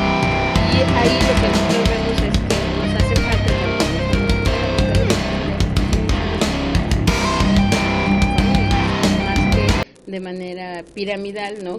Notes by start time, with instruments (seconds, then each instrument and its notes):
Already playing: picked electric bass C1, distorted electric guitar C2 G2 C3, lead electric guitar G5
0.22 picked electric bass C1, distorted electric guitar C2 G2 C3, mid tom
0.55 picked electric bass C1, lead electric guitar E5, kick, mid tom
0.72 mid tom
0.88 picked electric bass C1, distorted electric guitar C2 G2 C3, mid tom
1.05 snare
1.21 picked electric bass C1, distorted electric guitar C2 G2 C3, kick, snare
1.37 kick
1.54 snare
1.69 snare
1.86 picked electric bass C1, distorted electric guitar C2 G2 C3, kick, china
2.18 picked electric bass C1, distorted electric guitar C2 G2, kick
2.34 kick
2.50 picked electric bass C1, distorted electric guitar C2 G2 C3, snare, china
2.83 picked electric bass C1, distorted electric guitar C2 G2, lead electric guitar D#5
3.00 lead electric guitar C5, kick
3.16 picked electric bass C1, distorted electric guitar C2 G2, lead electric guitar A#4, kick, china
3.32 lead electric guitar D#5, kick
3.48 distorted electric guitar C2 G2 C3, lead electric guitar C5, kick
3.65 lead electric guitar A#4
3.80 picked electric bass C1, distorted electric guitar C2 G2, lead electric guitar D#5, snare, china
3.99 lead electric guitar C5
4.13 picked electric bass C1, distorted electric guitar C2 G2, lead electric guitar A#4, kick
4.30 kick
4.45 picked electric bass C1, distorted electric guitar C2 G2 C3, lead electric guitar C5, kick, china
4.78 picked electric bass C1, distorted electric guitar C2 G2, kick
4.95 kick
5.10 picked electric bass C1, distorted electric guitar C2 G2 C3, snare, china
5.44 picked electric bass C1, distorted electric guitar C2 G2
5.60 kick
5.76 picked electric bass C1, distorted electric guitar C2 G2, kick, china
5.93 kick
6.09 picked electric bass E1, distorted electric guitar C2 G2 C3, kick
6.41 picked electric bass C#1, distorted electric guitar C#2 G#2 C#3, snare, china
6.75 picked electric bass C#1, distorted electric guitar C#2 G#2, kick
6.91 kick
7.07 picked electric bass C1, distorted electric guitar C2 G2 C3, lead electric guitar A#4, kick, china, crash
7.25 lead electric guitar C5
7.40 picked electric bass C1, distorted electric guitar C2 G2, lead electric guitar D#5, kick
7.57 lead electric guitar G5, kick
7.72 picked electric bass C1, distorted electric guitar C2 G2 C3, snare, china
8.07 picked electric bass C1, distorted electric guitar C2 G2
8.22 kick
8.38 picked electric bass C1, distorted electric guitar C2 G2, kick, china
8.55 kick
8.71 distorted electric guitar C2 G2 C3, kick
8.90 lead electric guitar D#5
9.03 picked electric bass C1, distorted electric guitar C2 G2, snare, china
9.20 lead electric guitar G5
9.36 picked electric bass C1, distorted electric guitar C2 G2, kick
9.52 lead electric guitar C5, kick
9.69 picked electric bass C1, distorted electric guitar C2 G2 C3, lead electric guitar C5, kick, snare